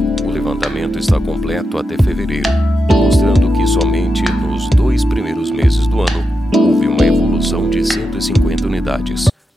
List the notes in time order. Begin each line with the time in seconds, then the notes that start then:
Already playing: D1 G3 A3 C4 D4 E4
0.18 closed hi-hat
0.63 finger snap, closed hi-hat
1.08 D1, kick, closed hi-hat
1.99 D1, kick
2.44 D2 E5, finger snap, closed hi-hat
2.89 A1 G3 A3 B3 D4 E4 A5, kick, closed hi-hat
3.13 A1, kick
3.35 A1, kick, closed hi-hat
3.81 closed hi-hat
4.26 finger snap, closed hi-hat
4.72 A1, kick, closed hi-hat
5.63 A1, kick
6.07 finger snap, closed hi-hat
6.52 G3 A3 B3 D4 E4, closed hi-hat
6.98 E1 F#3 A3 B3 D4 E4, closed hi-hat
7.45 closed hi-hat
7.90 finger snap, closed hi-hat
8.35 E1, kick, closed hi-hat
8.58 closed hi-hat
9.26 E1 D5, kick